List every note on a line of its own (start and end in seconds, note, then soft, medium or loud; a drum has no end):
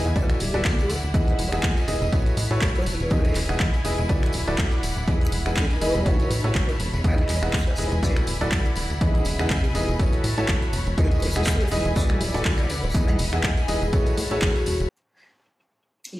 0.00 2.43 E4 medium
0.00 0.16 D#5 medium
0.00 0.56 G#5 medium
0.05 0.14 E1 loud
0.05 closed hi-hat soft
0.05 tambourine soft
0.16 0.36 D2 loud
0.16 0.37 E4 medium
0.16 0.37 F#4 medium
0.16 0.37 A4 medium
0.16 0.37 B4 medium
0.16 0.37 D5 medium
0.16 kick loud
0.16 closed hi-hat medium
0.16 tambourine medium
0.30 finger snap medium
0.30 closed hi-hat soft
0.30 tambourine soft
0.40 0.51 D1 medium
0.40 14.89 B5 medium
0.40 open hi-hat loud
0.40 tambourine medium
0.44 1.14 D5 medium
0.54 0.63 D1 medium
0.54 0.75 E4 medium
0.54 0.75 F#4 medium
0.54 0.75 A4 medium
0.54 0.75 B4 medium
0.54 0.75 D5 loud
0.54 closed hi-hat soft
0.54 tambourine soft
0.61 1.55 F#5 medium
0.65 0.85 D2 medium
0.65 kick loud
0.65 clap loud
0.65 closed hi-hat medium
0.65 tambourine medium
0.79 closed hi-hat soft
0.79 tambourine soft
0.90 1.01 D1 medium
0.90 open hi-hat medium
0.90 tambourine medium
1.03 1.12 D1 medium
1.03 closed hi-hat soft
1.03 tambourine soft
1.14 1.35 E2 loud
1.14 1.36 D#4 medium
1.14 1.36 E4 medium
1.14 1.36 G#4 medium
1.14 1.36 B4 medium
1.14 1.36 D#5 medium
1.14 kick loud
1.14 closed hi-hat medium
1.14 tambourine soft
1.28 closed hi-hat soft
1.39 1.50 E1 loud
1.39 2.43 D#5 medium
1.39 open hi-hat loud
1.39 tambourine medium
1.52 1.61 E1 medium
1.52 1.64 D#4 medium
1.52 1.64 E4 medium
1.52 1.64 G#4 medium
1.52 1.64 B4 medium
1.52 1.64 F#5 medium
1.52 finger snap medium
1.52 closed hi-hat soft
1.52 tambourine soft
1.57 2.12 G#5 medium
1.63 1.74 E2 medium
1.63 kick loud
1.63 clap loud
1.63 closed hi-hat medium
1.63 tambourine soft
1.77 closed hi-hat soft
1.77 tambourine soft
1.88 1.99 E1 medium
1.88 2.03 D#4 medium
1.88 2.03 E4 medium
1.88 2.03 G#4 medium
1.88 2.03 B4 medium
1.88 2.03 D#5 medium
1.88 open hi-hat medium
1.88 tambourine medium
2.02 2.10 E1 loud
2.02 closed hi-hat soft
2.02 tambourine soft
2.12 2.33 A1 loud
2.12 2.34 E4 medium
2.12 2.34 F#4 medium
2.12 3.35 F#4 medium
2.12 2.34 A4 medium
2.12 2.34 B4 medium
2.12 2.34 C#5 medium
2.12 kick loud
2.12 closed hi-hat medium
2.12 tambourine medium
2.26 closed hi-hat soft
2.26 tambourine soft
2.37 2.48 A2 medium
2.37 open hi-hat loud
2.37 tambourine loud
2.45 3.35 C#5 medium
2.45 2.86 A5 medium
2.51 2.60 A2 medium
2.51 2.72 E4 loud
2.51 2.72 F#4 medium
2.51 2.72 A4 medium
2.51 2.72 B4 medium
2.51 2.72 C#5 loud
2.51 closed hi-hat soft
2.51 tambourine soft
2.61 2.82 A1 medium
2.61 kick loud
2.61 clap loud
2.61 closed hi-hat medium
2.61 tambourine medium
2.75 closed hi-hat soft
2.75 tambourine soft
2.86 2.97 E1 medium
2.86 6.36 E4 medium
2.86 open hi-hat medium
2.86 tambourine medium
3.00 3.09 E1 medium
3.00 closed hi-hat soft
3.00 tambourine soft
3.10 3.31 E2 loud
3.10 3.33 D#4 medium
3.10 3.33 E4 medium
3.10 3.33 G#4 medium
3.10 3.33 B4 medium
3.10 3.33 D#5 medium
3.10 kick loud
3.10 closed hi-hat medium
3.10 tambourine soft
3.21 4.09 D#5 medium
3.21 closed hi-hat soft
3.21 tambourine soft
3.35 3.47 E1 loud
3.35 clap soft
3.35 open hi-hat loud
3.35 tambourine loud
3.42 4.50 G#5 medium
3.49 3.58 E1 loud
3.49 3.61 D#4 medium
3.49 3.61 E4 medium
3.49 3.61 G#4 medium
3.49 3.61 B4 medium
3.49 3.61 F#5 medium
3.49 finger snap medium
3.49 closed hi-hat soft
3.49 tambourine soft
3.60 3.71 E2 medium
3.60 kick loud
3.60 clap loud
3.60 closed hi-hat medium
3.60 tambourine medium
3.74 closed hi-hat soft
3.74 tambourine soft
3.85 3.96 E1 medium
3.85 3.99 D#4 medium
3.85 3.99 E4 medium
3.85 3.99 G#4 medium
3.85 3.99 B4 medium
3.85 3.99 D#5 medium
3.85 open hi-hat loud
3.85 tambourine medium
3.98 4.07 E1 loud
3.98 closed hi-hat soft
3.98 tambourine soft
4.09 4.30 D2 loud
4.09 4.31 E4 medium
4.09 4.31 F#4 medium
4.09 4.31 A4 medium
4.09 4.31 B4 medium
4.09 4.31 D5 medium
4.09 kick loud
4.09 closed hi-hat medium
4.09 tambourine medium
4.23 finger snap medium
4.23 closed hi-hat soft
4.23 tambourine soft
4.33 4.45 D1 medium
4.33 open hi-hat loud
4.33 tambourine loud
4.43 5.08 D5 medium
4.47 4.56 D1 medium
4.47 4.68 E4 medium
4.47 4.68 F#4 medium
4.47 4.68 A4 medium
4.47 4.68 B4 medium
4.47 4.68 D5 loud
4.47 closed hi-hat soft
4.47 tambourine soft
4.54 5.48 F#5 medium
4.58 4.69 D2 medium
4.58 kick loud
4.58 clap loud
4.58 closed hi-hat medium
4.58 tambourine medium
4.71 closed hi-hat soft
4.71 tambourine soft
4.83 4.94 D1 loud
4.83 open hi-hat loud
4.83 tambourine loud
4.97 5.06 D1 medium
4.97 closed hi-hat soft
4.97 tambourine soft
5.08 5.28 E2 loud
5.08 5.29 D#4 medium
5.08 5.29 E4 medium
5.08 5.29 G#4 medium
5.08 5.29 B4 medium
5.08 5.29 D#5 medium
5.08 kick loud
5.08 closed hi-hat medium
5.08 tambourine soft
5.21 closed hi-hat soft
5.32 5.43 E1 loud
5.32 open hi-hat loud
5.32 tambourine medium
5.45 5.55 E1 medium
5.45 5.58 D#4 medium
5.45 5.58 E4 medium
5.45 5.58 G#4 medium
5.45 5.58 B4 medium
5.45 6.36 D#5 medium
5.45 5.58 F#5 medium
5.45 finger snap medium
5.45 tambourine soft
5.49 6.06 G#5 medium
5.56 5.68 E2 medium
5.56 kick loud
5.56 clap loud
5.56 closed hi-hat medium
5.56 tambourine medium
5.70 closed hi-hat soft
5.70 tambourine soft
5.81 5.92 E1 medium
5.81 5.96 D#4 medium
5.81 5.96 E4 medium
5.81 5.96 G#4 medium
5.81 5.96 B4 medium
5.81 5.96 D#5 medium
5.81 open hi-hat medium
5.81 tambourine medium
5.95 6.04 E1 loud
5.95 closed hi-hat soft
5.95 tambourine soft
6.06 6.26 A1 loud
6.06 6.28 E4 medium
6.06 6.28 F#4 medium
6.06 7.29 F#4 medium
6.06 6.28 A4 medium
6.06 6.28 B4 medium
6.06 6.28 C#5 medium
6.06 kick loud
6.06 closed hi-hat medium
6.06 tambourine medium
6.11 7.29 C#5 medium
6.20 closed hi-hat soft
6.20 tambourine soft
6.30 6.42 A2 medium
6.30 open hi-hat loud
6.30 tambourine medium
6.40 6.80 A5 medium
6.44 6.53 A2 medium
6.44 6.65 E4 medium
6.44 6.65 F#4 medium
6.44 6.65 A4 medium
6.44 6.65 B4 medium
6.44 6.65 C#5 loud
6.44 closed hi-hat soft
6.44 tambourine soft
6.54 6.75 A1 medium
6.54 kick loud
6.54 clap loud
6.54 closed hi-hat medium
6.54 tambourine medium
6.69 closed hi-hat soft
6.69 tambourine soft
6.80 6.91 E1 medium
6.80 10.29 E4 medium
6.80 open hi-hat medium
6.80 tambourine medium
6.93 7.02 E1 medium
6.93 8.03 D#5 medium
6.93 closed hi-hat soft
6.93 tambourine soft
7.04 7.25 E2 loud
7.04 7.26 D#4 medium
7.04 7.26 E4 medium
7.04 7.26 G#4 medium
7.04 7.26 B4 medium
7.04 7.26 D#5 medium
7.04 kick loud
7.04 closed hi-hat medium
7.04 tambourine soft
7.18 8.43 G#5 medium
7.18 closed hi-hat soft
7.29 7.40 E1 loud
7.29 clap soft
7.29 open hi-hat loud
7.29 tambourine loud
7.43 7.51 E1 loud
7.43 7.55 D#4 medium
7.43 7.55 E4 medium
7.43 7.55 G#4 medium
7.43 7.55 B4 medium
7.43 7.55 F#5 medium
7.43 finger snap medium
7.43 closed hi-hat soft
7.43 tambourine soft
7.53 7.65 E2 medium
7.53 kick loud
7.53 clap loud
7.53 closed hi-hat medium
7.53 tambourine soft
7.67 closed hi-hat soft
7.67 tambourine soft
7.77 7.89 E1 medium
7.77 7.93 D#4 medium
7.77 7.93 E4 medium
7.77 7.93 G#4 medium
7.77 7.93 B4 medium
7.77 7.93 D#5 medium
7.77 open hi-hat medium
7.77 tambourine medium
7.92 8.01 E1 loud
7.92 closed hi-hat soft
7.92 tambourine soft
8.03 8.23 D2 loud
8.03 8.24 E4 medium
8.03 8.24 F#4 medium
8.03 8.24 A4 medium
8.03 8.24 B4 medium
8.03 8.24 D5 medium
8.03 kick loud
8.03 closed hi-hat medium
8.03 tambourine soft
8.16 finger snap medium
8.16 closed hi-hat soft
8.16 tambourine soft
8.27 8.38 D1 medium
8.27 open hi-hat loud
8.27 tambourine medium
8.41 8.50 D1 medium
8.41 8.62 E4 medium
8.41 8.62 F#4 medium
8.41 8.62 A4 medium
8.41 8.62 B4 medium
8.41 8.62 D5 loud
8.41 9.01 D5 medium
8.41 tambourine soft
8.48 9.42 F#5 medium
8.52 8.72 D2 medium
8.52 kick loud
8.52 clap loud
8.52 closed hi-hat medium
8.52 tambourine medium
8.65 closed hi-hat soft
8.65 tambourine soft
8.75 8.87 D1 medium
8.75 open hi-hat medium
8.75 tambourine medium
8.90 8.99 D1 medium
8.90 closed hi-hat soft
8.90 tambourine soft
9.01 9.21 E2 loud
9.01 9.23 D#4 medium
9.01 9.23 E4 medium
9.01 9.23 G#4 medium
9.01 9.23 B4 medium
9.01 9.23 D#5 medium
9.01 kick loud
9.01 closed hi-hat medium
9.01 tambourine soft
9.15 closed hi-hat soft
9.25 9.37 E1 loud
9.25 open hi-hat loud
9.25 tambourine medium
9.36 9.48 E1 medium
9.36 9.51 D#4 medium
9.36 9.51 E4 medium
9.36 9.51 G#4 medium
9.36 9.51 B4 medium
9.36 10.30 D#5 medium
9.36 9.51 F#5 medium
9.36 finger snap medium
9.36 closed hi-hat soft
9.36 tambourine soft
9.46 9.99 G#5 medium
9.50 9.61 E2 medium
9.50 kick loud
9.50 clap loud
9.50 closed hi-hat medium
9.50 tambourine soft
9.64 closed hi-hat soft
9.64 tambourine soft
9.75 9.86 E1 medium
9.75 9.89 D#4 medium
9.75 9.89 E4 medium
9.75 9.89 G#4 medium
9.75 9.89 B4 medium
9.75 9.89 D#5 medium
9.75 open hi-hat medium
9.75 tambourine medium
9.88 9.97 E1 loud
9.88 closed hi-hat soft
9.88 tambourine soft
9.99 10.20 A1 loud
9.99 10.21 E4 medium
9.99 10.21 F#4 medium
9.99 11.22 F#4 medium
9.99 10.21 A4 medium
9.99 10.21 B4 medium
9.99 10.21 C#5 medium
9.99 kick loud
9.99 closed hi-hat medium
9.99 tambourine soft
10.12 closed hi-hat soft
10.12 tambourine soft
10.18 10.73 A5 medium
10.24 10.35 A2 medium
10.24 11.22 C#5 medium
10.24 open hi-hat medium
10.24 tambourine medium
10.37 10.46 A2 medium
10.37 10.59 E4 medium
10.37 10.59 F#4 medium
10.37 10.59 A4 medium
10.37 10.59 B4 medium
10.37 10.59 C#5 loud
10.37 closed hi-hat soft
10.37 tambourine soft
10.48 10.69 A1 medium
10.48 kick loud
10.48 clap loud
10.48 closed hi-hat medium
10.48 tambourine medium
10.62 closed hi-hat soft
10.62 tambourine soft
10.73 10.84 E1 medium
10.73 14.23 E4 medium
10.73 open hi-hat medium
10.73 tambourine loud
10.87 10.96 E1 medium
10.87 closed hi-hat soft
10.87 tambourine soft
10.98 11.18 E2 loud
10.98 11.19 D#4 medium
10.98 11.19 E4 medium
10.98 11.19 G#4 medium
10.98 11.19 B4 medium
10.98 11.19 D#5 medium
10.98 11.96 D#5 medium
10.98 kick loud
10.98 closed hi-hat medium
10.98 tambourine soft
11.11 closed hi-hat soft
11.11 tambourine soft
11.22 11.33 E1 loud
11.22 open hi-hat loud
11.22 tambourine medium
11.29 12.37 G#5 medium
11.35 11.45 E1 medium
11.35 11.48 D#4 medium
11.35 11.48 E4 medium
11.35 11.48 G#4 medium
11.35 11.48 B4 medium
11.35 11.48 F#5 medium
11.35 finger snap medium
11.35 closed hi-hat soft
11.35 tambourine soft
11.47 11.58 E2 medium
11.47 kick loud
11.47 clap loud
11.47 closed hi-hat medium
11.47 tambourine medium
11.61 closed hi-hat soft
11.61 tambourine soft
11.71 11.83 E1 medium
11.71 11.86 D#4 medium
11.71 11.86 E4 medium
11.71 11.86 G#4 medium
11.71 11.86 B4 medium
11.71 11.86 D#5 medium
11.71 open hi-hat medium
11.71 tambourine medium
11.85 11.94 E1 loud
11.85 closed hi-hat soft
11.85 tambourine soft
11.96 12.16 D2 loud
11.96 12.18 E4 medium
11.96 12.18 F#4 medium
11.96 12.18 A4 medium
11.96 12.18 B4 medium
11.96 12.18 D5 medium
11.96 kick loud
11.96 closed hi-hat medium
11.96 tambourine medium
12.09 finger snap medium
12.09 closed hi-hat soft
12.09 tambourine soft
12.21 12.32 D1 medium
12.21 12.94 D5 medium
12.21 open hi-hat loud
12.21 tambourine medium
12.25 13.35 F#5 medium
12.34 12.43 D1 medium
12.34 12.55 E4 medium
12.34 12.55 F#4 medium
12.34 12.55 A4 medium
12.34 12.55 B4 medium
12.34 12.55 D5 loud
12.34 closed hi-hat soft
12.34 tambourine soft
12.45 12.66 D2 medium
12.45 kick loud
12.45 clap loud
12.45 closed hi-hat medium
12.45 tambourine medium
12.58 closed hi-hat soft
12.58 tambourine soft
12.70 12.81 D1 medium
12.70 open hi-hat medium
12.70 tambourine loud
12.83 12.92 D1 loud
12.83 closed hi-hat soft
12.83 tambourine soft
12.94 13.15 E2 loud
12.94 13.16 D#4 medium
12.94 13.16 E4 medium
12.94 13.16 G#4 medium
12.94 13.16 B4 medium
12.94 13.16 D#5 medium
12.94 kick loud
12.94 closed hi-hat medium
12.94 tambourine soft
13.00 14.23 D#5 medium
13.08 closed hi-hat soft
13.19 13.30 E1 loud
13.19 open hi-hat loud
13.19 tambourine medium
13.33 13.42 E1 medium
13.33 13.45 D#4 medium
13.33 13.45 E4 medium
13.33 13.45 G#4 medium
13.33 13.45 B4 medium
13.33 13.45 F#5 medium
13.33 finger snap medium
13.33 closed hi-hat soft
13.33 tambourine soft
13.39 13.93 G#5 medium
13.44 13.55 E2 medium
13.44 kick loud
13.44 clap loud
13.44 closed hi-hat medium
13.44 tambourine medium
13.57 closed hi-hat soft
13.57 tambourine soft
13.68 13.79 E1 medium
13.68 13.83 D#4 medium
13.68 13.83 E4 medium
13.68 13.83 G#4 medium
13.68 13.83 B4 medium
13.68 13.83 D#5 medium
13.68 open hi-hat medium
13.68 tambourine medium
13.82 13.91 E1 loud
13.82 13.94 G#4 medium
13.82 closed hi-hat soft
13.82 tambourine soft
13.93 14.13 A1 loud
13.93 14.15 E4 medium
13.93 14.15 F#4 medium
13.93 14.89 F#4 medium
13.93 14.15 A4 medium
13.93 14.15 B4 medium
13.93 14.15 C#5 medium
13.93 kick loud
13.93 closed hi-hat medium
13.93 tambourine medium
13.98 14.89 C#5 medium
14.06 closed hi-hat soft
14.06 tambourine soft
14.15 14.29 A2 loud
14.15 14.67 A5 medium
14.15 open hi-hat loud
14.15 tambourine medium
14.31 14.40 A2 medium
14.31 14.52 E4 medium
14.31 14.52 F#4 medium
14.31 14.43 G#4 medium
14.31 14.52 A4 medium
14.31 14.52 B4 medium
14.31 14.52 C#5 loud
14.31 tambourine soft
14.42 14.62 A1 medium
14.42 kick loud
14.42 clap loud
14.42 closed hi-hat medium
14.42 tambourine medium
14.56 14.63 F#4 medium
14.56 closed hi-hat soft
14.56 tambourine soft
14.66 14.78 E1 medium
14.66 14.89 E4 medium
14.66 14.75 F#4 medium
14.66 open hi-hat medium
14.66 tambourine medium
14.80 14.89 E1 medium
14.80 closed hi-hat soft
14.80 tambourine soft